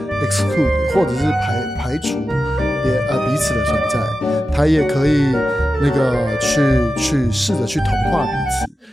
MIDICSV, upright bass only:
0, 0, Header, 1, 2, 480
1, 0, Start_track
1, 0, Tempo, 548446
1, 89, Time_signature, 2, 2, 24, 8
1, 7581, End_track
2, 0, Start_track
2, 0, Title_t, "Upright bass"
2, 0, Program_c, 0, 32
2, 97, Note_on_c, 0, 43, 94
2, 383, Note_off_c, 0, 43, 0
2, 566, Note_on_c, 0, 38, 90
2, 712, Note_off_c, 0, 38, 0
2, 1055, Note_on_c, 0, 43, 87
2, 1342, Note_off_c, 0, 43, 0
2, 1535, Note_on_c, 0, 38, 91
2, 1678, Note_off_c, 0, 38, 0
2, 2015, Note_on_c, 0, 36, 102
2, 2303, Note_off_c, 0, 36, 0
2, 2500, Note_on_c, 0, 33, 97
2, 2642, Note_off_c, 0, 33, 0
2, 2973, Note_on_c, 0, 38, 88
2, 3262, Note_off_c, 0, 38, 0
2, 3446, Note_on_c, 0, 33, 88
2, 3592, Note_off_c, 0, 33, 0
2, 3923, Note_on_c, 0, 38, 94
2, 4215, Note_off_c, 0, 38, 0
2, 4415, Note_on_c, 0, 33, 83
2, 4703, Note_off_c, 0, 33, 0
2, 4888, Note_on_c, 0, 38, 89
2, 5178, Note_off_c, 0, 38, 0
2, 5361, Note_on_c, 0, 33, 81
2, 5653, Note_off_c, 0, 33, 0
2, 5858, Note_on_c, 0, 36, 87
2, 6145, Note_off_c, 0, 36, 0
2, 6331, Note_on_c, 0, 43, 82
2, 6619, Note_off_c, 0, 43, 0
2, 6808, Note_on_c, 0, 31, 89
2, 7097, Note_off_c, 0, 31, 0
2, 7280, Note_on_c, 0, 36, 87
2, 7571, Note_off_c, 0, 36, 0
2, 7581, End_track
0, 0, End_of_file